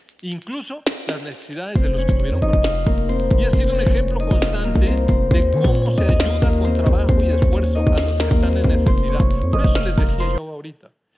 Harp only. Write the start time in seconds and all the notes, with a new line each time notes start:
1.75 C4 C5
1.98 C#4 C#5
2.42 D#4 D#5
2.64 F4 F5
2.86 A#3 A#4
3.09 C4 C5
3.53 C4 C5
3.75 C#4 C#5
4.20 D#4 D#5
4.42 F4 F5
4.64 A#3 A#4
4.87 C4 C5
5.09 C4 C5
5.31 C4 C5
5.53 C#4 C#5
5.98 D#4 D#5
6.20 F4 F5
6.42 A#3 A#4
6.65 C4 C5
7.09 C4 C5
7.31 C#4 C#5
7.75 D#4 D#5
7.98 F4 F5
8.20 A#3 A#4
8.43 C4 C5
8.65 C4 C5
8.87 C5 C6
9.09 C#5 C#6
9.53 D#5 D#6
9.75 F5 F6
9.98 A#4 A#5
10.20 C5 C6